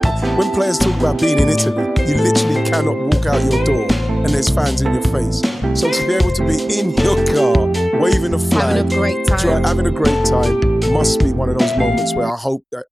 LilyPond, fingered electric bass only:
\new Staff \with { instrumentName = "Fingered electric bass" } { \clef bass \time 4/4 \key a \minor \tempo 4 = 78 a,,8 r8 a,,8 r16 a,8 r8 a,4~ a,16 | a,,4 a,,8. c,8. a,,8 r16 c,16 r8 | f,,8 r8 f,,8 r16 f,8 r8 f,4~ f,16 | f,,4 f,,8. a,,8. f,,8 r16 a,,16 r8 | }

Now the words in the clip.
when players talk about being in Italy, you literally cannot walk out your door and there's fans in your face. So to be able to be in your car, waving a flag, having a great time. dri- having a great time, must be one of those moments where I hope that